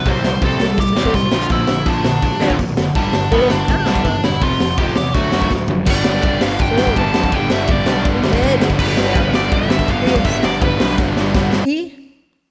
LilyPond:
<<
  \new Staff \with { instrumentName = "Lead electric guitar" } { \time 4/4 \key g \mixolydian \tempo 4 = 165 c''4 a'4 g'4 f'4 | e'4 d'2 r4 | d'4 b8 d'8 d'4. e'8 | f'4 g'8 g'8 fis'4 r4 |
d''4. f''8 g''4 a''4 | g''8 e''8 d''4 r2 | b'4. d''8 e''4 f''4 | e''8 d''8 b'4 r2 | }
  \new Staff \with { instrumentName = "Distorted electric guitar" } { \clef bass \time 4/4 \key g \mixolydian <c g c'>8 <c g>8 <c g c'>8 <c g>8 <c g>8 <c g c'>8 <c g>8 <bes, d f>8 | <bes, d f>8 <bes, d>8 <bes, d f>8 <bes, d>8 <bes, d>8 <bes, d f>8 <bes, d>8 <bes, d>8 | <g, d g>8 <g, d>8 <g, d g>8 <g, d>8 <g, d>8 <g, d g>8 <g, d>8 <g, d>8 | <f, c f>8 <f, c>8 <f, c f>8 <f, c>8 <d fis a>8 <d fis a>8 <d fis>8 <d fis>8 |
<g, d g b d'>2~ <g, d g b d'>8 <g, d g b d'>8 <g, d g b d'>4 | <g, d g b d'>2~ <g, d g b d'>8 <g, d g b d'>8 <g, d g b d'>4 | <g, d g b d'>2~ <g, d g b d'>8 <g, d g b d'>8 <g, d g b d'>4 | <g, d g b d'>2~ <g, d g b d'>8 <g, d g b d'>8 <g, d g b d'>4 | }
  \new Staff \with { instrumentName = "Distorted electric guitar" } { \clef bass \time 4/4 \key g \mixolydian r1 | r1 | r1 | r1 |
<g, d g>4. <g, d g>2~ <g, d g>8 | <g, d g>4. <g, d g>2~ <g, d g>8 | <g, d g>4. <g, d g>2~ <g, d g>8 | <g, d g>4. <g, d g>2~ <g, d g>8 | }
  \new Staff \with { instrumentName = "Overdriven electric guitar" } { \clef bass \time 4/4 \key g \mixolydian <c g c'>8 <c g>8 <c g c'>8 <c g>8 <c g>8 <c g c'>8 <c g>8 <bes, d f>8 | <bes, d f>8 <bes, d>8 <bes, d f>8 <bes, d>8 <bes, d>8 <bes, d f>8 <bes, d>8 <bes, d>8 | <g, d g>8 <g, d>8 <g, d g>8 <g, d>8 <g, d>8 <g, d g>8 <g, d>8 <g, d>8 | <f, c f>8 <f, c>8 <f, c f>8 <f, c>8 <d fis a>8 <d fis a>8 <d fis>8 <d fis>8 |
r1 | r1 | r1 | r1 | }
  \new Staff \with { instrumentName = "Picked electric bass" } { \clef bass \time 4/4 \key g \mixolydian c,8 c,8 c,8 c,8 c,8 e,8 c,8 bes,,8 | bes,,8 bes,,8 bes,,8 bes,,8 bes,,8 d,8 bes,,8 fis,,8 | g,,8 g,,8 g,,8 g,,8 g,,8 b,,8 g,,8 e,,8 | f,,8 f,,8 f,,8 e,8 d,8 fis,8 d,8 fis,,8 |
g,,8 g,,8 g,,8 g,,8 g,,8 g,,8 g,,8 f,8 | g,,8 g,,8 g,,8 b,,8 g,,8 g,,8 g,,8 g,,8 | g,,8 g,,8 g,,8 g,,8 g,,8 g,,8 g,,8 f,8 | g,,8 g,,8 g,,8 b,,8 g,,8 g,,8 g,,8 g,,8 | }
  \new DrumStaff \with { instrumentName = "Drums" } \drummode { \time 4/4 <hho bd>8 sn8 <hho bd>8 sn8 <hho bd>8 sn16 bd16 <hho bd>8 sn8 | <hho bd>8 sn8 <hho bd>8 sn8 <hho bd>8 sn16 bd16 <hho bd>8 sn8 | <hho bd>8 sn8 <hho bd>8 sn8 <hho bd>8 sn16 bd16 <hho bd>8 sn8 | <hho bd>8 sn8 <hho bd>8 sn8 <hho bd>8 sn16 bd16 <bd sn>8 tomfh8 |
<cymc bd>8 sn8 <bd cymr>8 sn8 <bd cymr>8 sn16 bd16 <bd cymr>8 sn16 bd16 | <bd cymr>8 sn8 <bd cymr>8 sn8 <bd cymr>8 sn16 bd16 <bd cymr>8 sn16 bd16 | <cymc bd>8 sn8 <bd cymr>8 sn8 <bd cymr>8 sn16 bd16 <bd cymr>8 sn16 bd16 | <bd cymr>8 sn8 <bd cymr>8 sn8 <bd sn>8 sn8 <bd sn>8 sn8 | }
>>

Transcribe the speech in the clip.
também. Por isso, Jesus colocava na pessoa o mérito dela ter sintonizado. E